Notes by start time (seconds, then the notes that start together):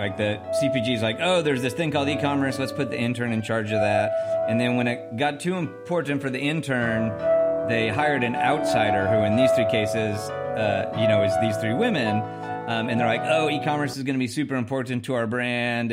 Already playing: F#2 A3 E4 F#4 D5 E5 F#5 A5
0.00 B3
0.05 G#4
0.10 G#5
0.44 E5
1.12 A4
1.44 B4
1.91 G2
1.96 A3
2.01 B3
2.06 E4
2.11 C#5
2.50 D5
3.28 G5
3.66 E5
3.75 F#5
3.84 E5
3.92 F#5
4.01 E5
4.10 F#5
4.20 A2 E5
4.27 G3
4.32 C#4
4.38 E4
4.42 B4
5.61 G4 B4
6.01 A4 C#5
6.81 E1 E2 B4 D5
6.99 G3
7.19 D4 B4 E5
7.39 F#4
7.59 G4
7.79 F#4
7.98 D2 F#5 A5
8.16 F#3
8.35 D4 D5 F#5
8.51 E4 E5 G5
8.68 F#4 F#5 A5
8.84 E4 D5 F#5
8.98 F#1 F#2 E5 G#5
9.15 A3
9.31 B3 C#5 E5
9.48 G#4
9.64 B3
9.80 A3
9.95 C#3 A4 C#5
10.13 B3
10.28 G#4 B4 D5
10.44 B3
10.60 A3
10.77 C#3
10.93 A1 A2 C#5 E5
11.11 A3
11.30 C#4 C#5 F#5
11.48 B4
11.68 A4
11.87 B4
12.05 C#4 F#5 B5
12.24 A4
12.42 B4 F#5 A5
12.60 C#4
12.78 A3
12.95 E3 D5 F#5
13.12 B1 B2 B4 D#5
13.33 A3
13.51 B3
13.70 G4
13.89 B3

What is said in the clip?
Like, the CPGs, like, oh, there's this thing called e commerce. Let's put the intern in charge of that. And then when it got too important for the intern, they hired an outsider who, in these three cases, uh, you know, is these three women um, and they're like, "Oh, e-commerce is going to be super important to our brand,